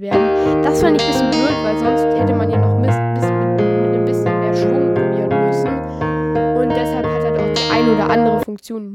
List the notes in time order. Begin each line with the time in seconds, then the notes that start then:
0.11 D#2 D#3 A#3 D#4 G4
0.46 D#3
0.80 G#3
0.99 A#3
1.15 C4
1.32 D#4
1.49 D#3
1.84 A#3
2.19 G2
2.53 G#2
2.88 A#2
3.22 F3
3.58 G#3
4.26 F3
4.62 G#3
4.96 C3
5.31 C#3
5.66 D#2
6.01 D#3
6.35 A#3
6.70 D#4
7.04 D#3
7.39 G#3
7.56 A#3
7.73 D#3
8.09 A#3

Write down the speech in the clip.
werden. Das fand ich ein bisschen blöd, weil sonst hätte man ja noch mit, mit, mit einem bisschen mehr Schwung probieren müssen. Und deshalb hat halt auch die eine oder andere Funktion